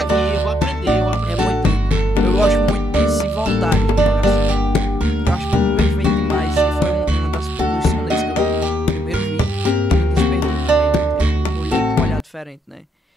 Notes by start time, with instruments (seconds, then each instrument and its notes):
Already playing: upright bass D2
0.09 nylon-string guitar D3 A3 D4 F#4, cuban tres D4, high bongo, high conga, long guiro
0.36 high conga
0.61 cuban tres A4, high bongo, high conga, short guiro
0.86 upright bass A1, nylon-string guitar A3 D4 F#4, cuban tres D5, high conga, short guiro
1.13 muted nylon-string guitar stroke, high bongo, high conga, long guiro
1.38 nylon-string guitar A3 D4 F#4, cuban tres A4, high conga
1.64 upright bass G1, nylon-string guitar D3 A3 D4 F#4, cuban tres F#4, high bongo, low bongo, high conga, short guiro
1.91 cuban tres A4, high conga, short guiro
2.15 nylon-string guitar D3 G3 A#3 D4 A4, high bongo, high conga, long guiro
2.42 cuban tres D4, high conga
2.68 cuban tres G4, high bongo, high conga, short guiro
2.94 upright bass D2, nylon-string guitar G3 A#3 D4 A4, cuban tres D5, high bongo, high conga, short guiro
3.20 muted nylon-string guitar stroke, high bongo, high conga, long guiro
3.45 upright bass A1, nylon-string guitar G3 A#3 D4 A4, cuban tres A4, high bongo, high conga
3.71 upright bass G1, nylon-string guitar G3 A#3 D4 A4, high bongo, high conga, short guiro
3.89 high bongo
3.97 cuban tres D4, high conga, short guiro
4.06 low bongo
4.23 nylon-string guitar D3 G3 A#3 D4 G4, cuban tres D4, high bongo, high conga, long guiro
4.49 cuban tres G4, high conga
4.75 high bongo, high conga, short guiro
5.01 upright bass D2, cuban tres A#4, high conga, short guiro
5.27 cuban tres G4, muted nylon-string guitar stroke, high bongo, high conga, low conga, long guiro
5.53 nylon-string guitar G3 A#3 D4 G4, cuban tres A#4, high conga, low conga
5.78 upright bass D2, nylon-string guitar G3 A#3 D4 G4, high bongo, low bongo, high conga, short guiro
6.04 nylon-string guitar G3 A#3 D4 G4, cuban tres F#4, high conga, short guiro
6.30 nylon-string guitar D3 A3 D4 F#4, high bongo, high conga, long guiro
6.56 cuban tres D4, high bongo, high conga
6.82 high bongo, high conga, short guiro
7.07 upright bass D2, cuban tres F#4, high bongo, high conga, short guiro
7.33 muted nylon-string guitar stroke, high bongo, high conga, long guiro
7.59 upright bass D2, nylon-string guitar A3 D4 F#4, cuban tres A4, high bongo, high conga
7.84 upright bass D#2, nylon-string guitar D3 A3 D4 F#4, high bongo, low bongo, high conga, short guiro
8.10 nylon-string guitar A3 D4 F#4, cuban tres D#5, short guiro
8.36 nylon-string guitar D#3 A#3 C4 G4, cuban tres D#4, high bongo, high conga, long guiro
8.62 cuban tres G4, high conga
8.88 high bongo, high conga, short guiro
9.13 upright bass G2, cuban tres A#4, high conga, short guiro
9.39 cuban tres G4, muted nylon-string guitar stroke, high bongo, high conga, low conga, long guiro
9.65 nylon-string guitar A#3 C4 G4, cuban tres A#4, high conga
9.90 upright bass D2, nylon-string guitar D#3 A#3 C4 G4, high bongo, low bongo, high conga, short guiro
10.16 nylon-string guitar A#3 C4 G4, cuban tres F#4, high conga, short guiro
10.42 nylon-string guitar D3 A3 C4 F#4, high bongo, high conga, long guiro
10.68 cuban tres D4, high bongo, high conga
10.94 high bongo, high conga, short guiro
11.20 upright bass D2, cuban tres F#4, high bongo, high conga, short guiro
11.45 muted nylon-string guitar stroke, high bongo, high conga, long guiro
11.71 upright bass A1, nylon-string guitar A3 C4 F#4, cuban tres A4, high bongo, high conga
11.97 upright bass G1, nylon-string guitar D3 A3 C4 F#4, high bongo, low bongo, high conga, short guiro